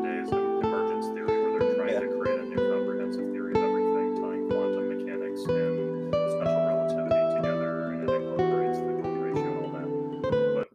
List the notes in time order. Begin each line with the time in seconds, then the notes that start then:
Already playing: A3 E4 F#4
0.12 C4
0.28 A4
0.32 G4
0.44 E4
0.61 A3 A4
0.77 A4
0.94 A3
1.26 E4 A4
1.43 C4
1.59 G3 B3 B4
1.91 G4
2.08 B3
2.26 C5
2.39 G4
2.55 G3 B3 B4
2.87 G4
3.03 B3
3.19 D4
3.52 G3 B3 A4
3.69 D4
4.00 B3
4.17 G4
4.33 D4
4.49 G3 B4
4.65 G4
4.81 B3
5.14 G4
5.30 D4
5.45 E3 B3 B4
5.78 G4
5.94 B3
6.13 D5
6.26 G4
6.41 E3 B3
6.46 E5
6.74 G4
6.90 B3
7.06 E4
7.11 E5
7.38 E3 B3
7.44 D5
7.55 E4
7.87 B3
8.03 G4
8.08 C5
8.20 E4
8.36 E3 F#4
8.52 B4
8.67 B3
8.99 E4
9.04 G4
9.15 C4
9.32 D3 D4
9.36 A4
9.64 A4
9.80 C4
10.13 A4
10.24 C5
10.29 D3 A3 B4